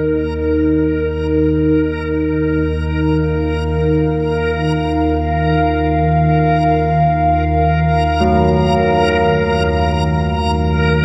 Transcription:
Already playing: synth drone D#2 D#3, analog synth pad D#4 A#4 D#5, synth texture A#4
1.17 synth texture A#4
3.01 analog synth pad F5
8.20 church bells F#3

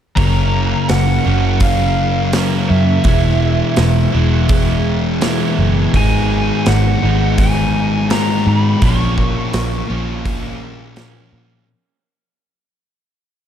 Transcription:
0.16 fingered electric bass F#1, overdriven electric guitar F#2 C#3 F#3 A#3 C#4, lead electric guitar A#5, kick, open hi-hat
0.89 fingered electric bass F#1, lead electric guitar F#5, snare, open hi-hat
1.25 fingered electric bass F#1, overdriven electric guitar F#2 C#3 F#3 A#3 C#4
1.60 lead electric guitar F5, kick, open hi-hat
2.32 overdriven electric guitar F#2 C#3 F#3 A#3 C#4, snare, open hi-hat
2.69 fingered electric bass F#2, lead electric guitar E5
3.04 fingered electric bass E1, distorted electric guitar E2 B2, overdriven electric guitar E3 G#3 B3 E4, kick, open hi-hat
3.08 distorted electric guitar E3
3.77 fingered electric bass E1, snare, open hi-hat
4.12 fingered electric bass E1, distorted electric guitar B2, overdriven electric guitar E3 G#3 B3 E4
4.16 distorted electric guitar E2
4.49 kick, open hi-hat
5.20 overdriven electric guitar E3 G#3 B3 E4, snare, open hi-hat
5.58 fingered electric bass F#1
5.93 fingered electric bass G#1, overdriven electric guitar G#2 D#3 G#3 B3 D#4, kick, open hi-hat
5.97 lead electric guitar G#5
6.66 fingered electric bass G#1, lead electric guitar F#5, snare, open hi-hat
7.03 fingered electric bass G#1, overdriven electric guitar G#2 D#3 G#3 B3 D#4
7.38 lead electric guitar G#5, kick, open hi-hat
8.10 overdriven electric guitar G#2 D#3 G#3 B3 D#4, lead electric guitar A#5, snare, open hi-hat
8.47 fingered electric bass G#2, lead electric guitar B5
8.82 fingered electric bass A#1, overdriven electric guitar A#2 F3 A#3 C#4, lead electric guitar C#6, kick, open hi-hat
9.18 kick
9.54 fingered electric bass A#1, snare, open hi-hat
9.90 fingered electric bass A#1, overdriven electric guitar A#2 F3 A#3 C#4
10.25 kick, open hi-hat
10.96 overdriven electric guitar A#2 F3 A#3 C#4, snare, open hi-hat
11.33 fingered electric bass A#2

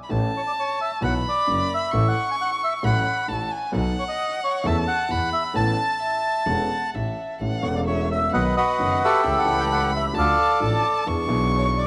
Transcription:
0.03 violin B5
0.09 grand piano A1 A2 E3 A3 C#4 A4, double bass A1, violin A5
0.37 bandoneon C#5
0.47 bandoneon D5
0.60 bandoneon C#5
0.81 bandoneon E5
1.01 grand piano B1 B2 E3 F#3 B3 F#4, double bass B1, bandoneon F#5, violin B5
1.29 bandoneon D5
1.47 grand piano F#1 F#2, double bass F#1
1.74 bandoneon E5
1.91 grand piano A1 A2 E3 A3 C#4 A4, double bass A1, violin C#6
2.08 bandoneon F#5
2.31 bandoneon G#5
2.41 bandoneon F#5
2.64 bandoneon E5
2.83 grand piano A1 A2 F#3 A3 C#4 A4, double bass A1, bandoneon F#5, violin B5
3.28 grand piano A1 A2, double bass A1, violin A5
3.51 violin G#5
3.72 grand piano B1 B2 F#3 B3 D#4 A4, double bass B1, violin F#5
3.99 bandoneon C#5
4.08 bandoneon D#5
4.44 bandoneon C#5
4.63 grand piano E2 E3 A3 C#4 A4, double bass E2, bandoneon E5, violin A5
4.88 bandoneon F#5
5.09 grand piano E2 E3, double bass E2, violin B5
5.33 bandoneon E5
5.53 grand piano A1 A2 E3 B3 C#4 A4, double bass A1, violin A5, bandoneon A5
5.99 violin E5
6.46 grand piano E1 E2 E3 B3 C#4 A4, double bass E1, violin F#5
6.95 grand piano A1 A2, double bass A1, violin E5
7.40 double bass A1, grand piano A1 A2 E3 A3 C#4 A4, violin F#5
7.61 grand piano E1 E2 E3 A3 C#4 A4, double bass E1, bandoneon C#5
7.76 bandoneon D5
7.87 bandoneon C#5, violin E5
8.11 bandoneon E5
8.32 grand piano B1 B2 D#3 F#3 B3 F#4, double bass B1, bandoneon B4 D#5 F#5, violin F#5
8.57 bandoneon F#4 B4 D#5
8.78 grand piano F#1 F#2 D#3 F#3 B3 F#4, double bass F#1
9.04 bandoneon G4 A4 E5
9.23 grand piano C#2 C#3 E3 A3 C#4 G4, double bass C#2, violin B5
9.38 bandoneon F#5
9.44 grand piano C#2 C#3 E3 A3 C#4, double bass C#2
9.48 grand piano G4
9.60 bandoneon G5
9.72 bandoneon F#5
9.96 bandoneon E5
10.13 grand piano D2 D3 F3 A3 D4 A4, double bass D2, violin A5
10.18 bandoneon A4 D5 F5
10.60 grand piano A1 A2 F3 A3 D4 A4, double bass A1, violin A5
11.06 grand piano E2 E3 B3 D4 G#4, double bass E2, violin C#6
11.26 grand piano B1 B2 E3 B3 D4 G#4, double bass B1
11.58 bandoneon C#5
11.78 bandoneon D5

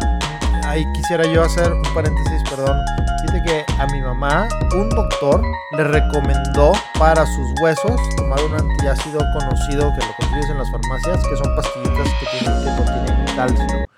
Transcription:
Already playing: impact
0.01 808-style bass A#1, synth bell G#5 G#6, kick, closed hi-hat
0.22 synth bell A#5 A#6, clap, closed hi-hat
0.42 808-style bass A#1, kick, clap, closed hi-hat
0.53 synth bell G#5 G#6
0.63 synth bell A#5 A#6, closed hi-hat
0.83 808-style bass C#2
1.03 synth bell G#5 G#6, closed hi-hat
1.24 synth bell C#5 C#6, closed hi-hat
1.35 808-style bass G#1, kick
1.44 synth bell B5 B6, closed hi-hat
1.51 closed hi-hat
1.58 closed hi-hat
1.64 808-style bass G#1, synth bell C#5 C#6, kick, closed hi-hat
1.85 synth bell B5 B6, clap, closed hi-hat
1.96 808-style bass G#2
2.05 808-style bass G#1, kick, closed hi-hat
2.16 synth bell A#5 A#6
2.26 808-style bass G#1, synth bell G#5 G#6, kick, closed hi-hat
2.46 clap, open hi-hat
2.67 808-style bass D#1, synth bell F5 F6, kick, closed hi-hat
2.87 synth bell G#5 G#6, closed hi-hat
2.98 808-style bass D#1, kick
3.07 synth bell F5 F6, closed hi-hat
3.18 closed hi-hat
3.28 808-style bass D#1, synth bell G#5 G#6, kick, closed hi-hat
3.48 synth bell A#5 A#6, clap, closed hi-hat
3.69 808-style bass D#1, kick, clap, closed hi-hat
3.79 synth bell G#5 G#6
3.89 synth bell A#5 A#6, closed hi-hat
4.10 808-style bass F#1
4.30 synth bell A#5 A#6, closed hi-hat
4.35 808-style bass D#1
4.50 synth bell D#5 D#6, closed hi-hat
4.61 808-style bass D#1, kick
4.71 synth bell C#5 C#6, closed hi-hat
4.91 808-style bass C#1, synth bell D#5 D#6, kick, closed hi-hat
5.12 synth bell C#5 C#6, clap, closed hi-hat
5.32 808-style bass D#2, kick, closed hi-hat
5.43 synth bell B5 B6
5.53 synth bell A#5 A#6
5.73 synth bell D#5 D#6
5.93 808-style bass A#1, synth bell F5 F6, kick, closed hi-hat
6.14 synth bell G#5 G#6, closed hi-hat
6.25 808-style bass A#1, kick
6.34 synth bell F5 F6, closed hi-hat
6.45 closed hi-hat
6.54 808-style bass A#1, synth bell G#5 G#6, kick, closed hi-hat
6.75 synth bell A#5 A#6, clap, closed hi-hat
6.95 808-style bass A#1, kick, clap, closed hi-hat
7.06 synth bell G#5 G#6
7.16 synth bell A#5 A#6, closed hi-hat
7.36 808-style bass C#2
7.57 synth bell G#5 G#6, closed hi-hat
7.77 synth bell C#5 C#6, closed hi-hat
7.88 808-style bass G#1, kick
7.97 synth bell B5 B6, closed hi-hat
8.04 closed hi-hat
8.11 closed hi-hat
8.18 808-style bass G#1, synth bell C#5 C#6, kick, closed hi-hat
8.38 synth bell B5 B6, clap, closed hi-hat
8.49 808-style bass G#2
8.59 808-style bass G#1, kick, closed hi-hat
8.69 synth bell A#5 A#6
8.79 808-style bass G#1, synth bell G#5 G#6, kick, closed hi-hat
8.99 clap, open hi-hat
9.20 808-style bass D#1, synth bell F5 F6, kick, closed hi-hat
9.40 synth bell G#5 G#6, closed hi-hat
9.51 808-style bass D#1, kick
9.61 synth bell F5 F6, closed hi-hat
9.71 closed hi-hat
9.81 808-style bass D#1, synth bell G#5 G#6, kick, closed hi-hat
10.01 synth bell A#5 A#6, clap, closed hi-hat
10.22 808-style bass D#1, kick, clap, closed hi-hat
10.33 synth bell G#5 G#6
10.42 synth bell A#5 A#6, closed hi-hat
10.63 808-style bass F#1
10.83 synth bell A#5 A#6, closed hi-hat
10.88 808-style bass D#1
11.03 synth bell D#5 D#6, closed hi-hat
11.14 808-style bass D#1, kick
11.24 synth bell C#5 C#6, closed hi-hat
11.44 808-style bass C#1, synth bell D#5 D#6, kick, closed hi-hat
11.65 synth bell C#5 C#6, clap, closed hi-hat, reverse cymbal
11.85 808-style bass D#2, kick, closed hi-hat
11.96 synth bell B5 B6
12.05 synth bell A#5 A#6, kick, snare
12.26 synth bell D#5 D#6
12.41 felt piano A#3 F4
12.46 808-style bass A#1, string section G#3 A#3 C#4, felt piano G#4, synth pluck F5, synth bell F5 F6, kick, closed hi-hat, crash, impact
12.52 felt piano C#5
12.67 synth bell G#5 G#6
12.78 808-style bass A#1, kick
12.87 synth pluck D#5, synth bell F5 F6, closed hi-hat
13.07 808-style bass A#1, synth bell G#5 G#6, kick, closed hi-hat
13.28 synth bell A#5 A#6, clap, closed hi-hat
13.48 808-style bass A#1, kick, closed hi-hat
13.59 synth bell G#5 G#6
13.69 synth pluck C#5, synth bell A#5 A#6, closed hi-hat
13.80 808-style bass C#2

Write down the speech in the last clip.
Mm, ahí quisiera yo hacer un paréntesis, perdón. Fíjate que a mi mamá, un doctor le recomendó para sus huesos tomar un antiácido conocido que lo consigues en las farmacias, que son pastillitas que, tienen, que contienen calcio.